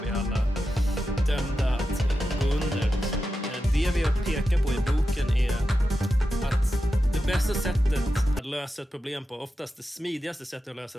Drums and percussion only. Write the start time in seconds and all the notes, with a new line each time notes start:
0.05 closed hi-hat
0.15 cross-stick, open hi-hat
0.25 closed hi-hat
0.35 kick, snare, closed hi-hat
0.46 closed hi-hat
0.56 snare, open hi-hat
0.66 closed hi-hat
0.77 kick, snare, closed hi-hat
0.87 closed hi-hat
0.97 snare, open hi-hat
1.07 closed hi-hat
1.18 kick, snare, closed hi-hat
1.28 closed hi-hat
1.38 snare, open hi-hat
1.48 closed hi-hat
1.59 kick, snare, closed hi-hat
1.69 closed hi-hat
1.79 snare, open hi-hat
1.90 closed hi-hat
2.00 kick, snare, closed hi-hat
2.10 snare, closed hi-hat
2.20 snare, open hi-hat
2.31 snare, closed hi-hat
2.41 kick, snare, closed hi-hat
2.51 snare, closed hi-hat
2.61 snare, open hi-hat
2.72 snare, closed hi-hat
2.82 kick, snare, closed hi-hat
2.92 snare, closed hi-hat
3.03 snare, open hi-hat
3.13 snare, closed hi-hat
3.23 snare
3.33 snare
3.44 snare
3.54 snare
3.64 kick, closed hi-hat, crash, ride, shaker
3.74 closed hi-hat, shaker
3.85 cross-stick, open hi-hat, ride, shaker
3.95 closed hi-hat, shaker
4.05 kick, cross-stick, clap, closed hi-hat, ride, shaker
4.16 closed hi-hat, shaker
4.26 cross-stick, open hi-hat, ride, shaker
4.36 closed hi-hat, shaker
4.46 kick, closed hi-hat, ride, shaker
4.57 cross-stick, closed hi-hat
4.67 open hi-hat, ride, shaker
4.77 cross-stick, closed hi-hat, shaker
4.88 kick, clap, closed hi-hat, ride, shaker
4.98 cross-stick, closed hi-hat, shaker
5.08 open hi-hat, ride, shaker
5.18 closed hi-hat, shaker
5.29 kick, cross-stick, closed hi-hat, ride, shaker
5.39 closed hi-hat, shaker
5.49 cross-stick, open hi-hat, ride, shaker
5.59 closed hi-hat, shaker
5.70 kick, cross-stick, clap, closed hi-hat, ride, shaker
5.80 closed hi-hat, shaker
5.90 open hi-hat, ride, shaker
6.00 cross-stick, closed hi-hat, shaker
6.11 kick, closed hi-hat, ride, shaker
6.21 cross-stick, clap, closed hi-hat
6.31 open hi-hat, ride, shaker
6.41 cross-stick, closed hi-hat, shaker
6.52 kick, clap, closed hi-hat, ride, shaker
6.62 closed hi-hat, shaker
6.72 cross-stick, open hi-hat, ride, shaker
6.83 closed hi-hat, shaker
6.93 kick, cross-stick, closed hi-hat, ride, shaker
7.03 closed hi-hat, shaker
7.13 cross-stick, open hi-hat, ride, shaker
7.24 closed hi-hat, shaker
7.33 kick, clap, closed hi-hat, ride, shaker
7.44 cross-stick, closed hi-hat, shaker
7.54 open hi-hat, ride, shaker
7.65 cross-stick, closed hi-hat, shaker
7.75 kick, closed hi-hat, ride, shaker
7.85 cross-stick, closed hi-hat
7.96 open hi-hat, ride, shaker
8.06 closed hi-hat, shaker
8.16 kick, cross-stick, clap, closed hi-hat, ride, shaker
8.26 closed hi-hat, shaker